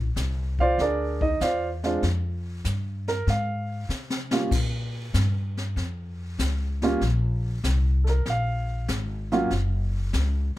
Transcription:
0.00 0.14 A#1 medium
0.16 0.76 C2 medium
0.16 kick soft
0.16 snare medium
0.16 hi-hat pedal medium
0.59 0.79 F4 medium
0.59 0.79 C5 medium
0.59 0.79 D5 medium
0.59 0.78 F5 medium
0.59 kick soft
0.78 1.39 D2 medium
0.78 1.22 D4 medium
0.78 1.22 G#4 medium
0.78 1.22 A#4 medium
0.78 1.21 D5 medium
0.78 brush sweep soft
0.78 kick soft
0.78 snare soft
1.21 1.40 D#4 medium
1.21 1.40 D#5 medium
1.21 kick soft
1.40 2.01 E2 medium
1.40 1.68 F4 medium
1.40 1.68 C5 medium
1.40 1.68 D5 medium
1.40 1.67 F5 medium
1.40 kick soft
1.40 snare medium
1.40 hi-hat pedal soft
1.83 2.01 G#3 medium
1.83 2.01 C4 medium
1.83 2.02 D4 medium
1.83 2.02 F4 medium
1.83 snare soft
2.02 2.63 F2 medium
2.02 brush sweep soft
2.02 kick soft
2.02 snare soft
2.65 3.25 G2 medium
2.65 kick soft
2.65 snare medium
2.65 hi-hat pedal medium
3.08 3.27 A#4 medium
3.08 snare soft
3.27 3.87 G#2 medium
3.27 3.87 F5 medium
3.27 brush sweep soft
3.27 kick soft
3.27 snare soft
3.89 4.50 C3 medium
3.89 snare soft
3.89 hi-hat pedal soft
4.10 snare medium
4.31 4.50 G3 medium
4.31 4.50 A#3 medium
4.31 4.50 C#4 medium
4.31 4.51 F4 medium
4.31 snare medium
4.51 5.12 A#2 medium
4.51 brush sweep soft
4.51 kick medium
4.51 snare soft
4.51 crash medium
5.14 5.74 G2 medium
5.14 kick soft
5.14 snare medium
5.14 hi-hat pedal medium
5.57 snare soft
5.76 6.37 F2 medium
5.76 brush sweep soft
5.76 kick soft
5.76 snare soft
6.39 6.99 C#2 medium
6.39 kick soft
6.39 snare medium
6.39 hi-hat pedal medium
6.82 7.00 G3 medium
6.82 7.00 A#3 medium
6.82 7.00 C#4 medium
6.82 7.00 F4 medium
6.82 snare soft
7.01 7.62 A#1 medium
7.01 brush sweep soft
7.01 kick soft
7.01 snare soft
7.64 8.24 C2 medium
7.64 kick soft
7.64 snare medium
7.64 hi-hat pedal medium
8.04 8.07 A4 soft
8.04 snare soft
8.09 8.27 A#4 medium
8.26 8.86 A#1 medium
8.26 brush sweep soft
8.26 kick soft
8.26 snare soft
8.30 8.86 F5 medium
8.88 9.49 G#1 medium
8.88 kick soft
8.88 snare medium
8.88 hi-hat pedal medium
9.32 9.49 F#3 medium
9.32 9.49 A#3 medium
9.32 9.50 C#4 medium
9.32 9.50 F4 medium
9.32 snare soft
9.50 10.11 F#1 medium
9.50 brush sweep soft
9.50 kick soft
9.50 snare soft
10.13 10.53 C#2 medium
10.13 kick soft
10.13 snare medium
10.13 hi-hat pedal medium

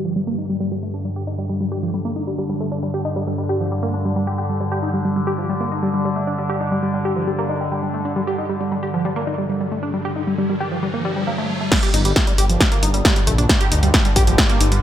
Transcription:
0.00 11.71 G2 medium
0.00 11.70 D3 medium
0.00 downlifter medium
0.05 0.15 F3 medium
0.16 0.20 G3 medium
0.27 0.38 A#3 loud
0.38 0.45 D#4 medium
0.49 0.57 G3 medium
0.60 0.70 G3 medium
0.72 0.76 G3 medium
0.83 0.90 A3 medium
0.94 1.01 D4 medium
1.05 1.09 G3 medium
1.16 1.23 G4 loud
1.27 1.34 D#4 medium
1.38 1.45 G3 medium
1.49 1.59 G3 medium
1.61 1.65 G3 medium
1.72 1.79 G4 loud
1.83 1.93 F3 medium
1.94 1.98 G3 loud
2.05 2.16 A#3 loud
2.16 2.23 D#4 medium
2.27 2.34 G3 medium
2.38 2.48 G3 medium
2.49 2.54 G3 medium
2.60 2.68 A3 medium
2.72 2.79 D4 medium
2.83 2.87 G3 medium
2.94 3.01 G4 loud
3.05 3.12 D#4 medium
3.16 3.23 G3 medium
3.27 3.37 G3 medium
3.38 3.43 G3 medium
3.49 3.57 G4 loud
3.60 3.71 F3 medium
3.72 3.76 G3 medium
3.83 3.93 A#3 loud
3.94 4.04 D4 medium
4.05 4.12 G3 medium
4.16 4.27 G3 medium
4.27 4.34 G4 loud
4.38 4.43 G4 medium
4.49 4.59 G3 medium
4.60 4.65 G3 medium
4.72 4.79 G4 loud
4.83 4.90 D#4 medium
4.94 5.01 G3 medium
5.05 5.15 G3 medium
5.16 5.20 G3 medium
5.27 5.34 G4 loud
5.38 5.49 F3 medium
5.49 5.54 G3 medium
5.61 5.71 A#3 loud
5.72 5.79 D#4 medium
5.83 5.90 G3 medium
5.94 6.04 G3 medium
6.05 6.09 G3 medium
6.16 6.23 A3 medium
6.27 6.34 D4 medium
6.38 6.43 G3 medium
6.49 6.57 G4 loud
6.61 6.68 D#4 medium
6.72 6.79 G3 medium
6.83 6.93 G3 medium
6.94 6.98 G3 medium
7.05 7.12 G4 loud
7.16 7.27 F3 medium
7.27 7.32 G3 medium
7.38 7.49 A#3 loud
7.49 7.57 D#4 medium
7.61 7.68 G3 medium
7.72 7.82 G3 medium
7.83 7.87 G3 medium
7.94 8.01 A3 medium
8.05 8.12 D4 medium
8.16 8.20 G3 medium
8.16 riser medium
8.27 8.34 G4 loud
8.38 8.46 D#4 medium
8.49 8.57 G3 medium
8.61 8.71 G3 medium
8.72 8.76 G3 medium
8.83 8.90 G4 loud
8.94 9.04 F3 medium
9.05 9.09 G3 loud
9.16 9.27 A#3 loud
9.27 9.34 D#4 medium
9.38 9.46 G3 medium
9.49 9.59 G3 medium
9.61 9.65 G3 medium
9.72 9.79 A3 medium
9.83 9.90 D4 medium
9.94 9.98 G3 medium
10.05 10.12 G4 loud
10.16 10.23 D#4 medium
10.27 10.34 G3 medium
10.38 10.48 G3 medium
10.49 10.54 G3 medium
10.61 10.68 G4 loud
10.72 10.82 F3 medium
10.83 10.87 G3 medium
10.94 11.04 A#3 loud
11.05 11.12 G3 loud
11.16 11.23 G3 medium
11.27 11.31 A#3 medium
11.38 11.48 A3 loud
11.49 11.54 A3 medium
11.61 11.68 A3 medium
11.72 14.82 G2 medium
11.72 14.82 D3 medium
11.72 11.76 G3 medium
11.72 kick loud
11.72 snare loud
11.72 closed hi-hat medium
11.72 crash loud
11.83 11.90 G4 loud
11.83 closed hi-hat medium
11.94 12.13 G1 loud
11.94 12.01 D#4 medium
11.94 open hi-hat loud
12.05 12.12 G3 medium
12.05 closed hi-hat medium
12.16 12.26 G3 medium
12.16 kick loud
12.16 snare loud
12.16 closed hi-hat medium
12.27 12.32 G3 medium
12.27 closed hi-hat medium
12.38 12.57 G1 loud
12.38 12.46 G4 loud
12.38 open hi-hat loud
12.50 12.60 F3 medium
12.50 closed hi-hat medium
12.61 12.65 G3 medium
12.61 kick loud
12.61 snare loud
12.61 closed hi-hat medium
12.72 12.82 A#3 loud
12.72 closed hi-hat medium
12.83 13.02 G1 loud
12.83 12.90 D#4 medium
12.83 open hi-hat loud
12.94 13.01 G3 medium
12.94 closed hi-hat medium
13.05 13.15 G3 medium
13.05 kick loud
13.05 snare loud
13.05 closed hi-hat medium
13.16 13.20 G3 medium
13.16 closed hi-hat medium
13.27 13.46 A#1 loud
13.27 13.34 A3 medium
13.27 open hi-hat loud
13.38 13.45 D4 medium
13.38 closed hi-hat medium
13.49 13.54 G3 medium
13.49 kick loud
13.49 snare loud
13.49 closed hi-hat medium
13.61 13.68 G4 loud
13.61 closed hi-hat medium
13.72 13.90 D2 loud
13.72 13.79 D#4 medium
13.72 open hi-hat loud
13.83 13.90 G3 medium
13.83 closed hi-hat medium
13.94 14.04 G3 medium
13.94 kick loud
13.94 snare loud
13.94 closed hi-hat medium
14.05 14.09 G3 medium
14.05 closed hi-hat medium
14.16 14.35 A#1 medium
14.16 14.23 G4 loud
14.16 kick medium
14.16 open hi-hat loud
14.27 14.38 F3 medium
14.27 closed hi-hat medium
14.38 14.43 G3 loud
14.38 kick loud
14.38 snare loud
14.38 closed hi-hat medium
14.49 14.60 A#3 loud
14.49 closed hi-hat medium
14.61 14.79 G1 loud
14.61 14.68 D#4 medium
14.61 open hi-hat loud
14.72 14.79 G3 medium
14.72 closed hi-hat medium

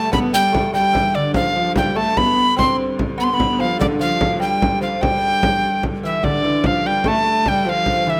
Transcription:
0.00 1.35 G2 medium
0.00 1.34 D3 medium
0.00 0.11 A3 medium
0.00 0.12 A3 medium
0.00 0.12 A5 medium
0.12 0.33 B3 medium
0.12 0.35 B3 medium
0.12 0.19 B5 medium
0.12 frame drum medium
0.33 0.54 G3 medium
0.33 0.74 G3 medium
0.33 0.72 G5 loud
0.33 frame drum soft
0.52 0.74 A3 medium
0.52 frame drum medium
0.74 0.95 G3 medium
0.74 1.16 G3 medium
0.74 1.16 G5 medium
0.93 1.15 E3 medium
0.93 frame drum medium
1.15 1.35 D3 medium
1.15 1.36 D3 medium
1.15 1.34 D5 medium
1.34 6.25 G2 medium
1.34 6.25 D3 medium
1.34 1.54 F3 medium
1.34 1.55 F3 medium
1.34 1.73 F5 medium
1.34 frame drum medium
1.56 1.76 F3 medium
1.56 1.80 F3 medium
1.76 1.97 G3 medium
1.76 1.98 G5 medium
1.76 frame drum medium
1.96 2.17 A3 medium
1.96 2.16 A3 medium
1.96 2.19 A5 medium
2.17 2.56 B3 medium
2.17 2.55 B3 medium
2.17 2.57 B5 medium
2.17 frame drum medium
2.38 frame drum soft
2.56 2.76 C4 medium
2.56 2.77 C4 medium
2.56 2.77 C6 medium
2.56 frame drum medium
2.99 frame drum medium
3.18 3.31 B3 medium
3.18 3.32 B3 medium
3.18 3.25 B5 medium
3.24 3.36 C6 medium
3.33 3.58 B3 medium
3.33 3.43 B3 medium
3.33 3.62 B5 medium
3.40 3.49 C4 medium
3.40 frame drum medium
3.47 3.63 B3 medium
3.59 3.80 F3 medium
3.59 3.81 F3 medium
3.59 3.79 F5 medium
3.59 frame drum soft
3.79 4.00 D3 medium
3.79 3.86 D5 medium
3.79 frame drum medium
3.99 4.38 F3 medium
3.99 4.43 F3 medium
3.99 4.39 F5 medium
4.21 frame drum medium
4.40 4.80 G3 medium
4.40 5.02 G3 medium
4.40 4.79 G5 medium
4.62 frame drum medium
4.81 5.01 F3 medium
4.81 5.03 F5 medium
4.81 frame drum soft
5.01 5.79 G3 medium
5.01 5.80 G3 medium
5.01 5.83 G5 medium
5.01 frame drum medium
5.23 frame drum soft
5.43 frame drum medium
5.63 frame drum soft
5.83 frame drum medium
6.03 6.22 E3 medium
6.03 6.23 E3 medium
6.03 6.26 E5 medium
6.23 8.19 G2 medium
6.23 6.44 D3 medium
6.23 6.67 D3 medium
6.23 8.19 D3 medium
6.23 6.68 D5 medium
6.23 frame drum medium
6.45 6.66 E3 medium
6.64 6.86 F3 medium
6.64 6.87 F3 medium
6.64 6.88 F5 medium
6.64 frame drum medium
6.86 7.05 G3 medium
6.86 7.07 G3 medium
6.86 7.09 G5 medium
7.04 7.25 A3 medium
7.04 7.48 A3 medium
7.04 7.50 A5 medium
7.04 frame drum medium
7.26 7.48 A3 medium
7.46 7.67 G3 medium
7.46 7.66 G3 medium
7.46 7.71 G5 medium
7.46 frame drum medium
7.66 8.08 F3 medium
7.66 8.09 F3 medium
7.66 8.11 F5 medium
7.86 frame drum medium
8.07 8.19 E3 medium
8.07 8.19 E5 medium

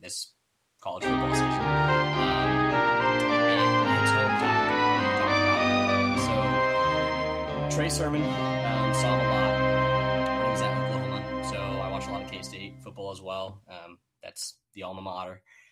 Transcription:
1.01 1.56 C2 medium
1.01 1.56 C3 medium
1.01 2.67 D#4 medium
1.01 1.56 D#4 medium
1.01 2.68 G4 medium
1.01 1.16 G4 medium
1.01 2.12 G4 medium
1.01 1.11 G5 medium
1.31 1.45 G#4 medium
1.31 1.59 G#5 medium
1.59 2.15 D2 medium
1.59 2.15 D3 medium
1.59 2.13 D3 medium
1.59 2.16 F4 medium
1.59 1.88 A#4 medium
1.59 1.88 A#5 medium
1.88 2.01 C5 medium
1.88 2.16 C6 loud
2.16 2.71 C2 medium
2.16 2.68 C3 medium
2.16 2.72 C3 medium
2.16 2.73 D#4 medium
2.16 2.71 G4 medium
2.16 2.46 G4 medium
2.16 2.45 G5 loud
2.44 2.72 G#4 medium
2.44 2.73 G#5 medium
2.70 3.29 A#1 medium
2.70 3.25 A#2 medium
2.70 3.29 A#2 medium
2.70 3.80 D4 medium
2.70 3.83 D4 medium
2.70 3.81 G4 medium
2.70 3.83 G4 medium
2.70 3.02 A#4 loud
2.70 3.00 A#5 loud
3.01 3.29 C5 loud
3.01 3.29 C6 loud
3.28 3.84 A#2 medium
3.28 3.81 A#3 medium
3.28 3.84 A#3 medium
3.28 3.58 D5 loud
3.28 3.37 D6 loud
3.57 3.84 C5 loud
3.57 3.84 C6 loud
3.81 4.37 G#3 medium
3.81 4.35 C4 medium
3.81 4.39 D#4 medium
3.81 4.26 A#5 loud
3.85 4.40 G#1 medium
3.85 4.37 G#2 medium
3.85 4.40 G#2 medium
3.85 4.41 C4 medium
3.85 4.40 G#4 medium
3.85 4.29 A#4 loud
4.27 4.43 G#4 medium
4.27 4.33 G#5 medium
4.36 4.92 C4 medium
4.36 4.95 D4 medium
4.36 4.96 F#4 medium
4.41 4.97 A1 medium
4.41 4.94 A2 medium
4.41 4.97 A2 loud
4.41 4.97 D4 medium
4.41 5.57 F#4 medium
4.41 4.71 A4 loud
4.41 4.69 A5 loud
4.70 4.98 B4 loud
4.70 4.98 B5 loud
4.94 5.53 C4 medium
4.94 5.54 D#4 medium
4.94 5.54 G4 medium
4.98 5.56 G1 medium
4.98 5.53 G2 medium
4.98 5.56 G2 medium
4.98 5.57 D#4 medium
4.98 5.29 C5 loud
4.98 5.28 C6 loud
5.28 5.59 D5 loud
5.28 5.57 D6 loud
5.52 6.14 B3 medium
5.52 6.15 F4 medium
5.52 6.15 G4 medium
5.57 6.17 G1 medium
5.57 6.14 G2 medium
5.57 6.17 G2 medium
5.57 6.18 B3 medium
5.57 6.17 G4 medium
5.57 5.87 D#5 loud
5.57 5.87 D#6 loud
5.87 6.01 D5 medium
5.87 6.19 D6 loud
6.13 8.10 C4 medium
6.13 8.10 D#4 medium
6.13 8.11 G4 medium
6.18 6.82 C2 medium
6.18 6.78 C3 medium
6.18 6.82 C3 medium
6.18 7.88 C4 medium
6.18 7.92 D#4 medium
6.18 7.79 C5 medium
6.18 7.82 C6 loud
6.82 7.46 D#2 medium
6.82 7.46 D#3 medium
6.82 7.44 D#3 medium
7.48 8.15 D2 medium
7.48 8.15 D3 medium
7.48 8.12 D3 medium
8.16 12.18 C2 medium
8.16 12.18 C3 medium
8.16 12.19 C3 medium
8.16 12.18 C4 medium
8.16 12.19 D#4 medium
8.16 12.18 C5 medium
8.16 12.19 C6 medium
8.23 12.26 C4 medium
8.31 12.33 D#4 medium
8.38 12.40 G4 medium
8.45 12.47 D#5 medium

